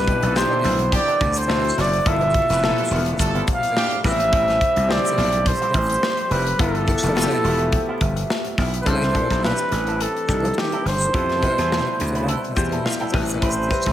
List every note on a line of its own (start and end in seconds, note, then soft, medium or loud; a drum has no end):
0.00 0.12 C2 loud
0.00 2.04 D3 medium
0.00 1.45 G3 medium
0.00 2.04 C4 medium
0.00 0.20 D4 medium
0.00 1.46 D4 medium
0.00 0.21 E4 medium
0.00 1.47 E4 medium
0.00 0.21 G4 medium
0.00 0.24 B4 medium
0.00 0.39 B4 medium
0.07 0.20 D4 medium
0.07 0.20 E4 medium
0.07 0.20 G4 medium
0.07 muted clean electric guitar stroke soft
0.07 kick medium
0.07 closed hi-hat medium
0.22 0.44 B1 loud
0.22 0.34 E3 medium
0.22 0.34 B3 medium
0.22 0.35 D4 medium
0.22 0.34 D4 medium
0.22 0.34 F4 medium
0.22 0.34 A4 medium
0.22 closed hi-hat medium
0.35 1.17 D4 medium
0.35 0.59 D4 loud
0.35 0.43 D#4 medium
0.35 0.59 E4 medium
0.35 1.17 G4 medium
0.35 0.59 G4 loud
0.35 1.17 C5 medium
0.35 0.93 C5 medium
0.35 muted clean electric guitar stroke soft
0.35 snare loud
0.42 1.20 E4 medium
0.50 0.62 E3 medium
0.50 0.63 B3 medium
0.50 0.63 D4 medium
0.63 0.97 B1 medium
0.63 0.84 E3 loud
0.63 0.79 B3 loud
0.63 0.78 D4 medium
0.63 snare soft
0.63 open hi-hat medium
0.79 muted clean electric guitar stroke soft
0.79 closed hi-hat medium
0.92 1.15 D4 loud
0.92 1.15 E4 loud
0.92 1.15 G4 loud
0.92 1.40 D5 loud
0.92 muted clean electric guitar stroke soft
0.92 kick medium
0.92 closed hi-hat loud
1.07 1.19 E3 medium
1.07 1.19 B3 medium
1.07 1.20 D4 medium
1.07 closed hi-hat soft
1.20 1.42 D2 medium
1.20 muted clean electric guitar stroke soft
1.20 kick loud
1.20 closed hi-hat medium
1.36 1.82 C5 loud
1.36 muted clean electric guitar stroke soft
1.36 closed hi-hat medium
1.48 1.70 D2 loud
1.48 2.05 F#3 medium
1.48 6.56 A3 medium
1.48 1.95 C4 medium
1.48 1.95 E4 medium
1.48 1.95 F#4 medium
1.48 2.06 F#4 medium
1.48 1.95 A4 medium
1.48 snare loud
1.64 muted clean electric guitar stroke soft
1.64 closed hi-hat soft
1.77 1.99 F#1 medium
1.77 1.98 F#3 medium
1.77 1.93 C4 medium
1.77 1.92 D4 loud
1.77 2.10 D5 loud
1.77 snare soft
1.77 open hi-hat medium
1.93 muted clean electric guitar stroke medium
1.93 closed hi-hat medium
2.05 2.39 G1 loud
2.05 2.26 F3 medium
2.05 6.56 F3 medium
2.05 6.56 G3 medium
2.05 2.13 A#3 medium
2.05 4.03 B3 medium
2.05 2.21 B3 loud
2.05 2.47 E4 medium
2.05 2.20 E4 medium
2.05 2.47 F4 medium
2.05 4.03 G4 medium
2.05 2.48 A4 medium
2.05 3.20 E5 loud
2.05 kick loud
2.05 closed hi-hat loud
2.12 2.50 B3 medium
2.21 muted clean electric guitar stroke medium
2.21 closed hi-hat soft
2.34 2.47 A3 medium
2.34 2.47 F4 medium
2.34 2.47 A4 medium
2.34 muted clean electric guitar stroke soft
2.34 kick medium
2.34 closed hi-hat medium
2.50 2.71 F1 loud
2.50 2.62 F3 medium
2.50 2.60 B3 medium
2.50 2.63 B3 medium
2.50 2.63 E4 medium
2.50 2.60 F4 medium
2.50 2.60 B4 medium
2.50 snare soft
2.50 closed hi-hat medium
2.62 2.86 A3 loud
2.62 2.69 A#3 medium
2.62 3.44 E4 medium
2.62 3.44 F4 medium
2.62 2.86 F4 loud
2.62 3.44 A4 medium
2.62 2.86 A4 loud
2.62 snare loud
2.68 3.47 B3 medium
2.78 2.90 F3 medium
2.78 2.91 B3 medium
2.78 2.91 E4 medium
2.78 closed hi-hat soft
2.91 3.12 E1 loud
2.91 3.11 F3 medium
2.91 3.07 B3 loud
2.91 3.06 E4 medium
2.91 open hi-hat medium
3.06 muted clean electric guitar stroke soft
3.06 closed hi-hat medium
3.19 3.40 G1 loud
3.19 3.42 A3 loud
3.19 3.42 F4 loud
3.19 3.42 A4 loud
3.19 muted clean electric guitar stroke soft
3.19 kick medium
3.19 closed hi-hat loud
3.34 3.46 F3 medium
3.34 3.47 B3 medium
3.34 3.47 E4 medium
3.34 closed hi-hat soft
3.48 4.02 F5 loud
3.48 kick medium
3.48 closed hi-hat medium
3.62 muted clean electric guitar stroke soft
3.62 closed hi-hat medium
3.76 3.99 D4 loud
3.76 3.99 E4 loud
3.76 3.99 G4 loud
3.76 snare loud
3.91 muted clean electric guitar stroke soft
3.91 closed hi-hat soft
4.04 4.59 A1 loud
4.04 4.24 G3 medium
4.04 4.11 B3 medium
4.04 4.19 C4 loud
4.04 6.57 C4 medium
4.04 4.74 E4 medium
4.04 4.18 E4 loud
4.04 8.83 G4 medium
4.04 4.74 G4 medium
4.04 4.74 B4 medium
4.04 4.93 E5 loud
4.04 kick medium
4.04 snare soft
4.04 open hi-hat medium
4.11 4.77 C4 medium
4.19 muted clean electric guitar stroke soft
4.19 closed hi-hat medium
4.32 4.53 G3 medium
4.32 4.47 C4 medium
4.32 4.46 E4 loud
4.32 kick loud
4.32 closed hi-hat loud
4.47 muted clean electric guitar stroke soft
4.47 snare soft
4.47 closed hi-hat soft
4.60 muted clean electric guitar stroke soft
4.60 kick medium
4.60 closed hi-hat medium
4.75 4.98 C2 loud
4.75 4.87 G3 medium
4.75 4.88 C4 medium
4.75 4.88 E4 medium
4.75 closed hi-hat medium
4.88 5.70 C4 medium
4.88 5.70 E4 medium
4.88 5.71 G4 medium
4.88 5.71 C5 medium
4.88 5.49 D5 loud
4.88 muted clean electric guitar stroke soft
4.88 snare loud
5.04 5.16 G3 medium
5.04 5.16 C4 medium
5.04 5.17 E4 medium
5.04 closed hi-hat soft
5.17 5.50 B1 loud
5.17 5.38 G3 medium
5.17 5.33 C4 medium
5.17 5.32 E4 medium
5.17 snare soft
5.17 open hi-hat medium
5.32 muted clean electric guitar stroke soft
5.32 closed hi-hat medium
5.46 6.34 C5 loud
5.46 muted clean electric guitar stroke soft
5.46 kick medium
5.46 closed hi-hat loud
5.61 5.73 G3 medium
5.61 5.73 C4 medium
5.61 5.74 E4 medium
5.61 closed hi-hat soft
5.74 5.96 A1 medium
5.74 muted clean electric guitar stroke soft
5.74 kick medium
5.74 closed hi-hat medium
5.89 muted clean electric guitar stroke medium
5.89 closed hi-hat medium
6.03 snare loud
6.17 muted clean electric guitar stroke soft
6.17 closed hi-hat soft
6.30 6.52 F1 medium
6.30 6.51 G3 medium
6.30 6.46 C4 medium
6.30 6.45 E4 loud
6.30 6.63 B4 loud
6.30 open hi-hat medium
6.46 muted clean electric guitar stroke soft
6.46 closed hi-hat medium
6.59 6.92 G1 loud
6.59 6.79 F3 medium
6.59 8.85 F3 medium
6.59 8.85 A3 medium
6.59 7.01 B3 medium
6.59 6.74 B3 medium
6.59 8.85 B3 medium
6.59 7.01 E4 medium
6.59 6.73 E4 medium
6.59 7.01 F4 medium
6.59 7.01 A4 medium
6.59 8.31 A4 loud
6.59 8.85 E5 medium
6.59 kick loud
6.59 closed hi-hat loud
6.75 muted clean electric guitar stroke soft
6.75 closed hi-hat soft
6.87 muted clean electric guitar stroke soft
6.87 kick medium
6.87 closed hi-hat medium
7.03 7.24 F1 loud
7.03 7.15 F3 medium
7.03 7.15 B3 medium
7.03 7.16 E4 medium
7.03 closed hi-hat medium
7.15 7.97 B3 medium
7.15 7.97 E4 medium
7.15 7.97 F4 medium
7.15 7.23 F#4 medium
7.15 muted clean electric guitar stroke soft
7.15 snare loud
7.23 8.01 G4 medium
7.31 7.43 F3 medium
7.31 7.44 B3 medium
7.31 7.44 E4 medium
7.31 closed hi-hat soft
7.44 7.77 E1 loud
7.44 7.65 F3 medium
7.44 7.59 B3 loud
7.44 7.58 E4 medium
7.44 open hi-hat medium
7.59 muted clean electric guitar stroke medium
7.59 closed hi-hat soft
7.72 muted clean electric guitar stroke soft
7.72 kick medium
7.72 closed hi-hat medium
7.88 8.00 F3 medium
7.88 8.01 B3 medium
7.88 8.01 E4 medium
8.01 8.22 G1 medium
8.01 muted clean electric guitar stroke soft
8.01 kick medium
8.01 closed hi-hat medium
8.17 muted clean electric guitar stroke soft
8.17 closed hi-hat medium
8.30 muted clean electric guitar stroke soft
8.30 snare loud
8.45 muted clean electric guitar stroke medium
8.45 closed hi-hat soft
8.58 8.79 B1 medium
8.58 8.73 F3 medium
8.58 8.72 B3 medium
8.58 8.72 E4 medium
8.58 kick medium
8.58 snare soft
8.58 open hi-hat medium
8.73 8.88 F3 medium
8.73 8.86 B3 medium
8.73 8.86 E4 medium
8.73 closed hi-hat medium
8.81 9.07 D4 medium
8.81 8.90 B4 medium
8.86 9.19 C2 medium
8.86 11.12 E3 medium
8.86 13.92 G3 medium
8.86 13.92 A3 medium
8.86 9.13 C4 medium
8.86 11.12 C4 medium
8.86 9.07 E4 medium
8.86 9.13 E4 medium
8.86 9.07 G4 medium
8.86 11.12 G4 medium
8.86 9.07 A4 medium
8.86 9.14 A4 medium
8.86 9.43 C5 loud
8.86 kick loud
8.86 closed hi-hat medium
9.01 snare soft
9.01 closed hi-hat soft
9.13 9.96 D4 medium
9.13 9.96 E4 medium
9.13 9.96 G4 medium
9.13 9.97 A4 medium
9.13 muted clean electric guitar stroke soft
9.13 kick medium
9.13 closed hi-hat medium
9.30 9.52 B1 medium
9.30 9.42 C4 soft
9.30 9.43 E4 medium
9.30 9.43 A4 medium
9.30 kick medium
9.30 snare soft
9.30 closed hi-hat soft
9.43 9.64 C4 medium
9.43 9.58 E4 medium
9.43 9.58 A4 medium
9.43 10.03 B4 loud
9.43 snare loud
9.59 muted clean electric guitar stroke soft
9.72 10.05 A1 medium
9.72 muted clean electric guitar stroke soft
9.72 snare soft
9.72 closed hi-hat medium
9.87 9.99 C4 soft
9.87 10.00 E4 medium
9.87 10.00 A4 medium
9.87 closed hi-hat soft
10.01 10.60 A4 medium
10.01 muted clean electric guitar stroke soft
10.01 closed hi-hat medium
10.15 muted clean electric guitar stroke soft
10.15 closed hi-hat soft
10.28 10.50 C2 medium
10.28 10.90 D4 medium
10.28 10.36 D#4 soft
10.28 10.90 G4 medium
10.28 10.90 A4 medium
10.28 kick medium
10.28 closed hi-hat medium
10.34 10.93 E4 medium
10.44 muted clean electric guitar stroke soft
10.44 closed hi-hat soft
10.57 10.89 G4 medium
10.57 muted clean electric guitar stroke soft
10.57 snare loud
10.72 10.84 C4 medium
10.72 10.85 E4 medium
10.72 10.85 A4 medium
10.72 closed hi-hat soft
10.85 11.07 G1 medium
10.85 12.57 C5 loud
10.85 muted clean electric guitar stroke soft
10.85 snare soft
10.85 open hi-hat medium
11.01 muted clean electric guitar stroke soft
11.01 closed hi-hat medium
11.13 11.47 F2 medium
11.13 13.12 F3 medium
11.13 11.35 B3 medium
11.13 11.40 B3 medium
11.13 11.35 E4 medium
11.13 11.41 E4 medium
11.13 13.12 E4 medium
11.13 11.35 G4 medium
11.13 11.35 A4 medium
11.13 11.41 A4 medium
11.13 kick loud
11.13 closed hi-hat medium
11.29 snare soft
11.29 closed hi-hat soft
11.42 12.24 B2 medium
11.42 12.24 E4 medium
11.42 12.25 G4 medium
11.42 11.50 B4 medium
11.42 muted clean electric guitar stroke soft
11.42 kick medium
11.42 closed hi-hat medium
11.49 12.28 C5 medium
11.58 11.80 E2 medium
11.58 11.69 B3 medium
11.58 11.70 E4 medium
11.58 11.70 A4 medium
11.58 snare soft
11.58 closed hi-hat soft
11.70 11.91 B3 medium
11.70 11.86 E4 medium
11.70 11.85 A4 medium
11.70 snare loud
11.86 muted clean electric guitar stroke soft
11.99 12.33 D2 medium
11.99 muted clean electric guitar stroke soft
11.99 closed hi-hat medium
12.14 12.26 B3 medium
12.14 12.26 E4 medium
12.14 12.28 B4 medium
12.14 closed hi-hat soft
12.27 12.48 B3 medium
12.27 12.42 E4 medium
12.27 12.41 A4 medium
12.27 closed hi-hat medium
12.43 muted clean electric guitar stroke soft
12.43 closed hi-hat soft
12.55 12.78 E2 medium
12.55 13.13 B2 medium
12.55 13.11 E4 medium
12.55 13.11 G4 medium
12.55 13.14 C5 medium
12.55 muted clean electric guitar stroke soft
12.55 kick medium
12.55 closed hi-hat medium
12.71 12.84 B3 soft
12.71 12.84 E4 medium
12.71 12.84 A4 medium
12.71 closed hi-hat soft
12.85 12.99 F5 medium
12.85 muted clean electric guitar stroke soft
12.85 snare loud
13.00 13.13 B3 medium
13.00 13.14 E4 medium
13.00 13.14 A4 medium
13.00 13.13 G5 medium
13.00 closed hi-hat soft
13.12 13.68 A1 medium
13.12 13.59 C4 medium
13.12 13.92 C4 medium
13.12 13.60 E4 medium
13.12 13.60 G4 medium
13.12 13.60 B4 medium
13.12 13.92 E5 medium
13.12 13.40 A5 medium
13.12 kick medium
13.12 snare soft
13.12 open hi-hat medium
13.29 muted clean electric guitar stroke soft
13.29 closed hi-hat medium
13.41 13.68 C4 medium
13.41 13.69 G4 medium
13.41 13.69 B4 medium
13.41 13.92 C5 medium
13.41 kick loud
13.41 closed hi-hat medium
13.70 13.92 C4 medium
13.70 13.92 E4 medium
13.70 13.92 G4 medium
13.70 13.92 B4 medium
13.70 muted clean electric guitar stroke soft
13.70 kick medium
13.70 closed hi-hat medium
13.85 13.92 C2 medium
13.85 13.92 C4 medium
13.85 13.92 G4 medium
13.85 13.92 B4 medium
13.85 kick medium
13.85 snare soft
13.85 closed hi-hat soft